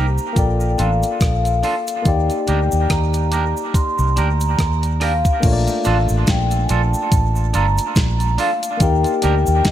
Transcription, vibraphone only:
0.00 0.41 A#5 medium
0.37 0.80 G5 medium
0.80 2.10 F5 medium
2.07 2.93 G5 medium
2.90 3.32 A#5 medium
3.33 3.76 A#5 medium
3.75 4.18 C6 loud
4.18 4.97 A#5 medium
5.03 6.32 F5 medium
6.29 6.65 G5 medium
6.64 6.70 G#5 medium
6.71 7.50 A5 medium
7.55 8.35 A#5 loud
8.40 8.83 F5 medium
8.81 9.68 G5 loud
9.67 9.71 D#5 medium

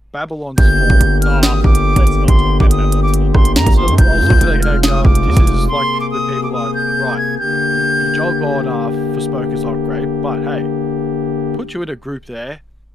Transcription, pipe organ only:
0.58 3.95 D3 medium
0.58 3.95 A#3 medium
0.58 3.95 G4 medium
3.98 7.35 C3 medium
3.98 5.67 G#3 medium
3.98 5.67 F4 medium
5.69 7.37 A#3 medium
5.69 7.37 G#4 medium
7.39 11.55 D3 medium
7.39 11.55 A#3 medium
7.39 11.55 G4 medium

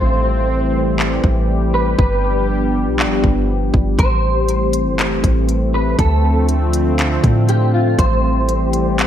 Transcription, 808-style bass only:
0.00 1.20 A1 loud
1.24 1.96 A1 loud
1.99 2.88 G1 loud
2.86 3.07 B1 loud
3.05 3.23 G1 medium
3.24 3.72 G1 loud
3.74 3.98 G1 loud
3.99 4.88 A1 loud
4.86 5.22 G1 loud
5.24 5.96 A1 loud
5.99 7.20 D2 loud
7.24 7.96 A2 loud
7.99 9.07 A1 loud

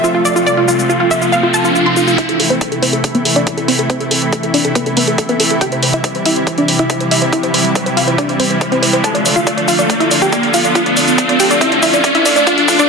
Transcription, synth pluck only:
0.04 0.12 F4 medium
0.15 0.23 F4 medium
0.25 0.34 D5 medium
0.36 0.44 F4 medium
0.47 0.55 D5 loud
0.57 0.66 F4 medium
0.68 0.77 F4 medium
0.90 0.98 F4 medium
1.00 1.09 F4 medium
1.11 1.19 E5 medium
1.22 1.30 F4 medium
1.32 1.41 F5 medium
1.43 1.52 F4 medium
1.54 1.62 A5 medium
1.65 1.73 F4 medium
1.75 1.84 F4 medium
1.86 1.94 C6 medium
1.97 2.05 F4 medium
2.07 2.16 F4 medium
2.18 2.26 E4 medium
2.18 2.26 E5 loud
2.29 2.37 A4 medium
2.40 2.48 A4 medium
2.50 2.59 C4 medium
2.50 2.59 C5 medium
2.61 2.69 A4 medium
2.72 2.80 A4 medium
2.82 2.91 C4 medium
2.82 2.91 C5 medium
2.93 3.01 A4 medium
3.04 3.12 A4 medium
3.15 3.23 B3 medium
3.15 3.23 B4 medium
3.25 3.34 A4 medium
3.36 3.44 D4 medium
3.36 3.44 D5 medium
3.47 3.55 A4 medium
3.57 3.66 A4 medium
3.68 3.76 C4 medium
3.68 3.76 C5 medium
3.79 3.87 A4 medium
3.90 3.98 C4 medium
3.90 3.98 C5 loud
4.00 4.09 A4 medium
4.11 4.19 A4 medium
4.33 4.41 A4 medium
4.43 4.52 A4 medium
4.54 4.62 D4 medium
4.54 4.62 D5 medium
4.65 4.73 A4 medium
4.75 4.84 B3 medium
4.75 4.84 B4 medium
4.86 4.95 A4 medium
4.97 5.05 B3 medium
4.97 5.05 B4 medium
5.08 5.16 A4 medium
5.18 5.27 A4 medium
5.29 5.37 B3 medium
5.29 5.37 B4 medium
5.40 5.48 A4 medium
5.51 5.59 A4 medium
5.62 5.70 G4 medium
5.62 5.70 G5 loud
5.72 5.80 C5 medium
5.83 5.91 C5 medium
5.94 6.02 E4 medium
5.94 6.02 E5 medium
6.05 6.13 C5 medium
6.15 6.23 C5 medium
6.26 6.34 E4 medium
6.26 6.34 E5 medium
6.37 6.45 C5 medium
6.47 6.55 C5 medium
6.58 6.66 D4 medium
6.58 6.66 D5 medium
6.69 6.77 C5 medium
6.79 6.87 E4 medium
6.79 6.88 E5 medium
6.90 6.98 C5 medium
7.01 7.09 C5 medium
7.12 7.20 E4 medium
7.12 7.20 E5 medium
7.22 7.30 C5 medium
7.33 7.41 E4 medium
7.33 7.41 E5 medium
7.43 7.52 C5 medium
7.54 7.62 C5 medium
7.76 7.84 C5 medium
7.86 7.94 C5 medium
7.97 8.05 F4 medium
7.97 8.05 F5 medium
8.08 8.16 C5 medium
8.18 8.27 D4 medium
8.18 8.27 D5 medium
8.29 8.37 C5 medium
8.40 8.48 C4 medium
8.40 8.48 C5 medium
8.50 8.59 C5 medium
8.61 8.69 C5 medium
8.72 8.80 C4 medium
8.72 8.80 C5 medium
8.83 8.91 C5 medium
8.93 9.02 C5 medium
9.04 9.12 A4 medium
9.04 9.12 A5 loud
9.15 9.23 D5 medium
9.25 9.34 D5 medium
9.36 9.44 F4 medium
9.36 9.44 F5 medium
9.47 9.55 D5 medium
9.57 9.66 D5 medium
9.68 9.76 F4 medium
9.68 9.76 F5 medium
9.79 9.87 D5 medium
9.89 9.98 D5 medium
10.00 10.09 E4 medium
10.00 10.09 E5 medium
10.11 10.19 D5 medium
10.22 10.30 G4 medium
10.22 10.30 G5 medium
10.32 10.41 D5 medium
10.43 10.52 D5 medium
10.54 10.62 F4 medium
10.54 10.62 F5 medium
10.64 10.73 D5 medium
10.75 10.84 F4 medium
10.75 10.84 F5 loud
10.86 10.94 D5 medium
10.97 11.05 D5 medium
11.18 11.27 D5 medium
11.29 11.37 D5 medium
11.40 11.48 G4 medium
11.40 11.48 G5 medium
11.50 11.59 D5 medium
11.61 11.69 E4 medium
11.61 11.69 E5 medium
11.72 11.80 D5 medium
11.83 11.91 E4 medium
11.83 11.91 E5 medium
11.94 12.02 D5 medium
12.04 12.12 D5 medium
12.15 12.23 E4 medium
12.15 12.23 E5 loud
12.26 12.34 D5 medium
12.36 12.44 D5 medium
12.47 12.55 F4 medium
12.47 12.55 F5 loud
12.58 12.66 F4 medium
12.69 12.77 F4 medium
12.79 12.87 D4 medium
12.79 12.87 D5 medium

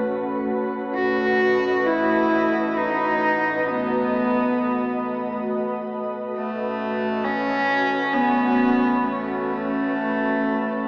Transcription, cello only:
0.94 1.88 F#4 loud
1.87 2.78 E4 loud
2.77 3.70 D#4 medium
3.68 5.46 B3 medium
6.36 7.25 A3 loud
7.24 8.15 C#4 loud
8.13 9.06 B3 loud
9.04 10.88 A3 medium

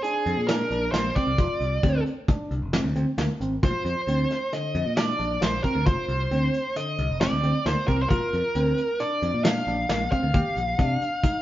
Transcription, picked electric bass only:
0.26 0.35 F2 loud
0.37 0.63 A#2 medium
0.71 0.88 A#1 medium
0.93 1.10 A#1 medium
1.27 1.36 C2 medium
1.39 1.47 F1 loud
1.61 1.78 C2 medium
1.83 2.01 D2 medium
2.51 2.59 C2 medium
2.62 2.79 F1 medium
2.84 2.93 D2 medium
2.96 3.04 D2 medium
3.18 3.27 D2 medium
3.40 3.58 G#1 medium
3.63 3.72 A#1 medium
3.85 3.94 F2 medium
4.07 4.25 D2 medium
4.75 4.83 F2 medium
4.86 5.12 A#2 medium
5.20 5.37 A#1 medium
5.42 5.59 A#1 medium
5.75 5.84 D2 medium
5.86 5.95 F1 medium
6.08 6.26 C2 medium
6.31 6.49 D2 medium
6.99 7.07 C2 medium
7.09 7.27 F1 medium
7.32 7.41 D2 medium
7.43 7.52 D2 medium
7.66 7.74 D2 medium
7.88 8.05 C2 medium
8.10 8.19 A#1 medium
8.33 8.42 F2 medium
8.55 8.72 D2 medium
9.22 9.31 F2 loud
9.34 9.60 A#2 medium
9.67 9.84 A#1 medium
9.89 10.07 A#1 loud
10.23 10.32 D2 medium
10.34 10.43 D#2 loud
10.57 10.74 A#1 medium
10.79 10.96 C3 medium

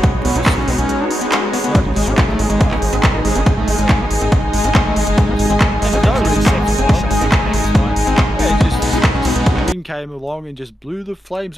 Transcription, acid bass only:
0.03 0.09 B3 loud
0.25 0.37 B3 medium
0.36 0.41 F#4 medium
0.46 0.54 B3 loud
0.57 0.69 C#4 medium
0.68 0.76 B3 medium
0.78 1.01 C#4 medium
1.00 1.05 D#4 medium
1.21 1.27 B3 medium
1.32 1.37 C#4 medium
1.53 1.59 B3 loud
1.64 1.72 B3 medium
1.75 1.80 G#3 loud
1.96 2.09 G#3 medium
2.07 2.12 D#4 medium
2.18 2.26 G#3 loud
2.28 2.41 A3 medium
2.39 2.47 G#3 medium
2.50 2.73 G#3 medium
2.71 2.77 C4 medium
2.93 2.96 C4 medium
3.03 3.09 G#3 loud
3.25 3.37 G#3 medium
3.36 3.41 D#4 medium
3.46 3.54 G#3 loud
3.57 3.69 A3 medium
3.68 3.76 G#3 medium
3.78 4.01 G#3 medium
4.00 4.05 C4 medium
4.21 4.25 C4 medium
4.32 4.37 G#3 loud
4.53 4.66 G#3 medium
4.64 4.70 D#4 medium
4.75 4.83 G#3 loud
4.86 4.98 A3 medium
4.96 5.04 G#3 medium
5.07 5.30 G#3 medium
5.28 5.34 C4 medium
5.50 5.53 C4 medium
5.61 5.66 G#3 loud
5.82 5.94 G#3 medium
5.93 5.98 D#4 medium
6.03 6.12 G#3 loud
6.14 6.26 A3 medium
6.25 6.33 G#3 medium
6.36 6.59 G#3 medium
6.57 6.62 C4 medium
6.78 6.82 C4 medium
6.89 6.95 G#3 loud
7.11 7.23 G#3 medium
7.21 7.27 D#4 medium
7.32 7.40 G#3 loud
7.43 7.55 A3 medium
7.53 7.62 G#3 medium
7.64 7.87 G#3 medium
7.86 7.91 C4 medium
8.07 8.15 C4 medium
8.18 8.21 G#3 medium
8.39 8.47 D#4 loud
8.50 8.55 G#3 medium
8.61 8.66 B3 loud
8.71 8.79 B3 loud
8.82 8.94 B3 medium
8.93 8.98 F#4 medium
9.14 9.26 C#4 medium
9.25 9.33 B3 medium
9.36 9.59 B3 medium
9.57 9.62 D#4 medium

